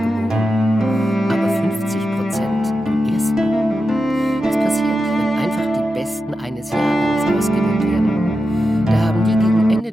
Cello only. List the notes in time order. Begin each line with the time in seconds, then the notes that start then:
Already playing: A#3
0.29 A3
0.79 G3
1.80 G3
2.33 A3
2.85 A3
3.52 A#3
3.61 A3
3.70 G3
3.79 A3
3.89 C4
4.44 D4
6.71 D4
7.26 G3
7.96 A3
8.07 G3
8.17 F3
8.26 G3
8.34 A3
8.88 A3